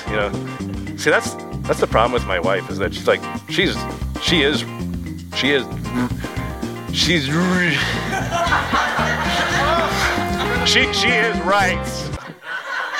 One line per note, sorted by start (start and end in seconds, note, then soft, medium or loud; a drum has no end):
0.06 0.20 C2 medium
0.06 0.21 D#3 medium
0.06 0.45 F3 medium
0.06 0.45 A#3 medium
0.06 0.21 A#3 medium
0.06 0.20 C4 medium
0.06 0.45 D#4 medium
0.06 0.45 G4 medium
0.06 0.20 G4 medium
0.06 muted clean electric guitar stroke medium
0.06 kick medium
0.06 closed hi-hat medium
0.06 high conga soft
0.06 claves medium
0.06 shekere medium
0.21 0.35 G3 medium
0.21 muted clean electric guitar stroke soft
0.21 kick medium
0.21 snare soft
0.21 closed hi-hat soft
0.33 0.57 C3 medium
0.33 muted clean electric guitar stroke soft
0.33 snare medium
0.33 closed hi-hat soft
0.33 high conga medium
0.33 shekere medium
0.47 0.59 A#3 soft
0.47 0.59 C4 medium
0.47 0.59 G4 medium
0.47 snare soft
0.47 closed hi-hat soft
0.47 claves medium
0.47 shekere soft
0.59 1.48 G2 medium
0.59 0.74 F3 medium
0.59 muted clean electric guitar stroke soft
0.59 closed hi-hat medium
0.59 high conga soft
0.59 shekere medium
0.73 muted clean electric guitar stroke soft
0.73 kick medium
0.73 snare soft
0.73 closed hi-hat soft
0.73 high conga medium
0.86 1.01 D#3 medium
0.86 closed hi-hat soft
0.86 claves medium
0.86 shekere soft
1.00 shekere medium
1.11 1.25 A#3 medium
1.11 1.26 C4 medium
1.11 1.24 G4 medium
1.11 muted clean electric guitar stroke medium
1.11 closed hi-hat medium
1.11 high conga soft
1.11 shekere medium
1.25 1.54 F3 medium
1.25 1.54 A#3 medium
1.25 1.54 D#4 medium
1.25 1.54 G4 medium
1.25 muted clean electric guitar stroke soft
1.25 high conga medium
1.25 shekere medium
1.38 muted clean electric guitar stroke soft
1.38 closed hi-hat soft
1.38 claves medium
1.52 1.88 C2 medium
1.52 1.66 D3 medium
1.52 closed hi-hat soft
1.52 shekere soft
1.64 1.78 D#3 medium
1.64 1.77 A#3 medium
1.64 1.76 C4 medium
1.64 1.76 G4 medium
1.64 closed hi-hat medium
1.64 high conga medium
1.64 shekere medium
1.77 muted clean electric guitar stroke soft
1.77 snare medium
1.77 closed hi-hat soft
1.77 high conga medium
1.77 claves medium
1.90 2.04 C2 medium
1.90 2.05 C3 medium
1.90 muted clean electric guitar stroke soft
1.90 kick medium
1.90 open hi-hat medium
1.90 shekere soft
2.04 2.14 F3 medium
2.04 2.14 A#3 medium
2.04 2.17 A#3 soft
2.04 2.17 C4 soft
2.04 2.14 D#4 medium
2.04 2.17 G4 medium
2.04 2.14 A#4 medium
2.04 snare medium
2.04 closed hi-hat soft
2.04 shekere medium
2.17 2.30 C2 medium
2.17 2.31 C3 medium
2.17 2.31 D#3 medium
2.17 2.30 A#3 medium
2.17 2.30 C4 medium
2.17 2.29 G4 medium
2.17 kick medium
2.17 closed hi-hat medium
2.17 claves medium
2.17 shekere medium
2.30 2.59 F3 medium
2.30 2.60 A#3 medium
2.30 2.59 D#4 medium
2.30 2.60 F4 medium
2.30 muted clean electric guitar stroke soft
2.30 kick medium
2.30 closed hi-hat soft
2.43 2.68 C3 medium
2.43 muted clean electric guitar stroke soft
2.43 snare medium
2.43 closed hi-hat soft
2.43 high conga medium
2.43 shekere medium
2.56 2.69 A#3 soft
2.56 2.69 C4 medium
2.56 2.69 G4 medium
2.56 snare soft
2.56 closed hi-hat soft
2.56 claves medium
2.56 shekere soft
2.70 3.58 G2 medium
2.70 2.77 D3 medium
2.70 muted clean electric guitar stroke soft
2.70 closed hi-hat medium
2.70 high conga soft
2.70 shekere medium
2.83 2.91 D#3 medium
2.83 muted clean electric guitar stroke soft
2.83 kick medium
2.83 high conga medium
2.96 3.11 F3 medium
2.96 open hi-hat medium
2.96 claves medium
2.96 shekere soft
3.10 3.28 F3 medium
3.10 3.28 A#3 medium
3.10 3.28 D#4 medium
3.10 3.29 G4 medium
3.10 snare soft
3.10 shekere medium
3.22 3.36 D#3 medium
3.22 3.36 A#3 loud
3.22 3.36 C4 medium
3.22 3.35 G4 medium
3.22 closed hi-hat medium
3.22 high conga soft
3.22 shekere medium
3.35 muted clean electric guitar stroke soft
3.35 closed hi-hat soft
3.35 high conga loud
3.35 shekere medium
3.48 3.63 D#3 medium
3.48 muted clean electric guitar stroke soft
3.48 closed hi-hat soft
3.48 claves medium
3.62 3.98 C2 medium
3.62 3.66 D#4 medium
3.62 3.67 G4 medium
3.62 shekere soft
3.75 3.88 D#3 medium
3.75 3.94 F3 medium
3.75 3.94 A#3 medium
3.75 3.89 A#3 medium
3.75 3.89 C4 medium
3.75 3.94 D#4 medium
3.75 3.94 G4 loud
3.75 3.89 G4 medium
3.75 closed hi-hat medium
3.75 high conga medium
3.75 shekere medium
3.88 muted clean electric guitar stroke soft
3.88 snare medium
3.88 closed hi-hat soft
3.88 claves medium
4.01 4.14 C2 medium
4.01 muted clean electric guitar stroke soft
4.01 kick medium
4.01 closed hi-hat soft
4.01 shekere soft
4.15 4.28 A#3 soft
4.15 4.27 C4 medium
4.15 4.28 G4 medium
4.15 snare medium
4.15 closed hi-hat soft
4.15 shekere medium
4.26 4.40 A#1 loud
4.26 4.41 D#3 medium
4.26 4.65 F3 medium
4.26 4.35 F3 medium
4.26 4.41 G#3 medium
4.26 4.65 A#3 medium
4.26 4.41 C4 medium
4.26 4.65 D#4 medium
4.26 4.41 F4 medium
4.26 4.66 G4 medium
4.26 kick medium
4.26 closed hi-hat medium
4.26 high conga soft
4.26 claves medium
4.26 shekere medium
4.41 4.55 G3 medium
4.41 muted clean electric guitar stroke soft
4.41 kick medium
4.41 snare soft
4.41 closed hi-hat soft
4.53 4.78 A#2 medium
4.53 muted clean electric guitar stroke soft
4.53 snare medium
4.53 closed hi-hat soft
4.53 high conga loud
4.53 shekere medium
4.66 4.79 G#3 soft
4.66 4.79 C4 medium
4.66 4.80 F4 medium
4.66 closed hi-hat soft
4.66 claves medium
4.66 shekere soft
4.79 5.68 F2 loud
4.79 4.94 F3 medium
4.79 muted clean electric guitar stroke soft
4.79 closed hi-hat medium
4.79 shekere medium
4.93 muted clean electric guitar stroke soft
4.93 kick medium
4.93 closed hi-hat soft
4.93 high conga medium
5.06 5.21 D#3 medium
5.06 closed hi-hat soft
5.06 claves medium
5.06 shekere soft
5.18 shekere medium
5.32 5.45 D#3 medium
5.32 5.45 G#3 medium
5.32 5.45 C4 loud
5.32 muted clean electric guitar stroke medium
5.32 closed hi-hat medium
5.32 high conga soft
5.32 shekere medium
5.44 5.73 F3 medium
5.44 5.73 A#3 medium
5.44 5.74 D#4 medium
5.44 5.74 G4 loud
5.44 muted clean electric guitar stroke soft
5.44 snare soft
5.44 high conga medium
5.44 shekere medium
5.59 muted clean electric guitar stroke soft
5.59 closed hi-hat soft
5.59 claves medium
5.71 6.08 A#1 medium
5.71 5.86 D3 medium
5.71 closed hi-hat soft
5.71 shekere soft
5.84 5.98 G#3 medium
5.84 5.98 C4 medium
5.84 5.98 F4 medium
5.84 closed hi-hat medium
5.84 high conga medium
5.84 shekere medium
5.97 muted clean electric guitar stroke soft
5.97 snare medium
5.97 closed hi-hat soft
5.97 claves medium
6.09 6.23 A#1 medium
6.09 6.25 C3 medium
6.09 muted clean electric guitar stroke soft
6.09 kick medium
6.09 open hi-hat medium
6.09 shekere soft
6.23 6.33 F3 medium
6.23 6.37 G#3 soft
6.23 6.33 A#3 medium
6.23 6.37 C4 soft
6.23 6.33 D#4 medium
6.23 6.37 F4 medium
6.23 6.33 G4 medium
6.23 snare medium
6.23 closed hi-hat soft
6.23 shekere medium
6.36 6.49 A#1 medium
6.36 6.51 C3 medium
6.36 6.51 D#3 medium
6.36 6.50 G#3 medium
6.36 6.50 C4 medium
6.36 6.49 F4 medium
6.36 kick medium
6.36 closed hi-hat medium
6.36 high conga soft
6.36 claves medium
6.36 shekere medium
6.50 6.79 F3 medium
6.50 6.79 A#3 medium
6.50 6.79 D#4 medium
6.50 6.79 G4 medium
6.50 muted clean electric guitar stroke soft
6.50 kick medium
6.50 closed hi-hat soft
6.62 6.87 A#2 medium
6.62 muted clean electric guitar stroke soft
6.62 snare medium
6.62 closed hi-hat soft
6.62 high conga loud
6.62 shekere medium
6.75 6.89 G#3 soft
6.75 6.89 C4 medium
6.75 6.89 F4 medium
6.75 closed hi-hat soft
6.75 claves medium
6.75 shekere soft
6.88 7.77 F2 loud
6.88 6.96 D3 medium
6.88 muted clean electric guitar stroke soft
6.88 closed hi-hat medium
6.88 high conga soft
6.88 shekere medium
7.02 7.09 D#3 medium
7.02 muted clean electric guitar stroke soft
7.02 kick medium
7.02 snare soft
7.02 high conga medium
7.14 7.29 F3 medium
7.14 open hi-hat medium
7.14 claves medium
7.14 shekere soft
7.28 7.47 F3 medium
7.28 7.47 A#3 medium
7.28 7.47 D#4 medium
7.28 7.47 G4 medium
7.28 shekere medium
7.40 7.55 D#3 medium
7.40 7.54 G#3 medium
7.40 7.54 C4 medium
7.40 7.54 F4 medium
7.40 snare soft
7.40 shekere medium
7.53 muted clean electric guitar stroke soft
7.53 high conga medium
7.53 shekere medium
7.67 7.82 D#3 medium
7.67 muted clean electric guitar stroke soft
7.67 high tom medium
7.67 claves medium
7.80 8.17 A#1 medium
7.80 7.86 D#4 medium
7.80 7.86 G4 loud
7.80 shekere soft
7.92 8.07 D#3 medium
7.92 8.13 F3 medium
7.92 8.07 G#3 medium
7.92 8.13 A#3 medium
7.92 8.07 C4 medium
7.92 8.13 D#4 medium
7.92 8.06 F4 medium
7.92 8.13 G4 loud
7.92 mid tom medium
7.92 high conga medium
7.92 shekere medium
8.07 muted clean electric guitar stroke soft
8.07 mid tom medium
8.07 high conga medium
8.07 claves medium
8.19 8.32 A#1 loud
8.19 8.34 C3 medium
8.19 muted clean electric guitar stroke soft
8.19 floor tom medium
8.19 shekere soft
8.32 8.45 G#3 soft
8.32 8.46 C4 medium
8.32 8.46 F4 medium
8.32 floor tom medium
8.32 shekere medium
8.45 8.71 F1 loud
8.45 8.61 C3 medium
8.45 8.60 D#3 medium
8.45 8.60 G#3 medium
8.45 8.60 C4 medium
8.45 8.59 G4 medium
8.45 kick medium
8.45 crash medium
8.45 claves medium
8.45 shekere medium
8.60 muted clean electric guitar stroke soft
8.60 snare soft
8.72 8.86 G#3 medium
8.72 8.86 C4 medium
8.72 8.85 G4 medium
8.72 muted clean electric guitar stroke medium
8.72 kick medium
8.72 snare medium
8.72 closed hi-hat soft
8.72 high conga loud
8.72 shekere soft
8.86 muted clean electric guitar stroke soft
8.86 snare soft
8.86 closed hi-hat soft
8.86 high conga medium
8.86 claves medium
8.97 9.47 D#2 loud
8.97 9.10 D#3 medium
8.97 9.12 D#3 medium
8.97 9.27 F3 medium
8.97 9.12 G#3 medium
8.97 9.27 A#3 medium
8.97 9.12 C4 medium
8.97 9.27 D#4 medium
8.97 9.11 D#4 medium
8.97 9.27 G4 medium
8.97 9.11 D#5 medium
8.97 muted clean electric guitar stroke medium
8.97 closed hi-hat medium
8.97 high conga medium
8.97 shekere medium
9.13 muted clean electric guitar stroke soft
9.24 9.39 F3 medium
9.24 9.79 F3 medium
9.24 9.78 F4 loud
9.24 9.80 F5 medium
9.24 kick medium
9.24 open hi-hat medium
9.24 low conga loud
9.24 claves medium
9.24 shekere soft
9.38 muted clean electric guitar stroke soft
9.38 snare medium
9.38 closed hi-hat medium
9.50 9.88 C2 loud
9.50 9.65 D3 medium
9.50 muted clean electric guitar stroke soft
9.50 snare soft
9.50 closed hi-hat medium
9.50 shekere medium
9.64 9.75 D#3 medium
9.64 9.77 A#3 medium
9.64 9.76 D4 medium
9.64 9.76 F4 medium
9.64 kick medium
9.76 10.01 F3 medium
9.76 10.05 G3 medium
9.76 10.01 A#3 medium
9.76 10.01 D#4 medium
9.76 10.05 G4 loud
9.76 10.01 G4 medium
9.76 10.06 G5 medium
9.76 muted clean electric guitar stroke soft
9.76 snare soft
9.76 closed hi-hat medium
9.76 high conga loud
9.76 claves medium
9.76 shekere soft
9.90 10.03 C2 medium
9.90 10.05 F3 medium
9.90 snare soft
9.90 closed hi-hat medium
10.03 10.17 D#3 medium
10.03 10.45 F3 medium
10.03 10.16 A#3 medium
10.03 10.45 F4 medium
10.03 10.15 F4 medium
10.03 10.44 F5 medium
10.03 kick medium
10.03 closed hi-hat medium
10.03 shekere medium
10.15 10.30 G2 medium
10.15 muted clean electric guitar stroke soft
10.15 snare medium
10.15 high conga medium
10.15 claves medium
10.29 10.42 D#2 medium
10.29 10.44 G3 medium
10.29 muted clean electric guitar stroke soft
10.29 kick medium
10.29 closed hi-hat medium
10.29 low conga medium
10.29 shekere soft
10.42 10.55 C2 medium
10.42 10.55 F3 medium
10.42 10.98 G#3 medium
10.42 10.55 A#3 medium
10.42 10.54 A#3 soft
10.42 10.54 D4 soft
10.42 10.56 D#4 medium
10.42 10.55 F4 medium
10.42 10.56 G4 medium
10.42 10.98 G#4 loud
10.42 10.96 G#5 medium
10.42 snare medium
10.42 high conga medium
10.54 11.05 F2 medium
10.54 10.68 D#3 medium
10.54 10.70 F3 medium
10.54 10.67 G#3 medium
10.54 10.67 C4 medium
10.54 10.67 G4 medium
10.54 kick medium
10.54 snare soft
10.54 closed hi-hat medium
10.54 claves medium
10.54 shekere medium
10.68 muted clean electric guitar stroke soft
10.80 10.94 D#3 medium
10.80 10.93 G#3 medium
10.80 10.92 C4 medium
10.80 10.92 G4 medium
10.80 kick medium
10.80 snare medium
10.80 closed hi-hat medium
10.80 high conga loud
10.80 shekere soft
10.93 11.09 G3 medium
10.93 11.08 G3 medium
10.93 11.09 G4 medium
10.93 11.08 G5 medium
10.93 muted clean electric guitar stroke soft
10.93 snare soft
10.93 closed hi-hat medium
10.93 high conga medium
10.93 claves medium
11.05 11.20 D#3 medium
11.05 11.36 F3 medium
11.05 11.32 F3 loud
11.05 11.49 F3 medium
11.05 11.36 A#3 medium
11.05 11.19 C4 medium
11.05 11.37 D#4 medium
11.05 11.19 G4 medium
11.05 11.36 G#4 medium
11.05 11.50 F5 medium
11.05 muted clean electric guitar stroke medium
11.05 snare soft
11.05 closed hi-hat medium
11.05 high conga medium
11.05 shekere medium
11.10 11.51 F4 loud
11.20 muted clean electric guitar stroke soft
11.20 snare medium
11.34 11.49 G3 medium
11.34 kick medium
11.34 open hi-hat medium
11.34 low conga medium
11.34 claves medium
11.34 shekere soft
11.47 11.60 D#3 medium
11.47 11.61 D#4 medium
11.47 11.61 D#5 medium
11.47 muted clean electric guitar stroke soft
11.47 snare medium
11.59 12.17 C2 loud
11.59 12.09 C3 medium
11.59 11.75 G3 medium
11.59 12.10 C4 medium
11.59 12.10 C5 medium
11.59 muted clean electric guitar stroke soft
11.59 closed hi-hat medium
11.59 shekere medium
11.72 11.85 D#3 medium
11.72 11.85 A#3 medium
11.72 11.85 D4 medium
11.72 11.85 F4 medium
11.72 kick medium
11.86 12.10 F3 medium
11.86 12.11 A#3 medium
11.86 12.11 D#4 medium
11.86 12.11 G4 medium
11.86 muted clean electric guitar stroke soft
11.86 closed hi-hat medium
11.86 high conga loud
11.86 claves medium
11.86 shekere soft
12.00 12.15 D3 medium
12.00 snare soft
12.00 closed hi-hat medium
12.13 12.17 D#3 medium
12.13 12.17 A#3 medium
12.13 12.17 D4 medium
12.13 kick medium
12.13 closed hi-hat medium
12.13 shekere medium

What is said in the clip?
You know, See, that's that's the problem with my wife is that she's like she's she is she is she's she she is right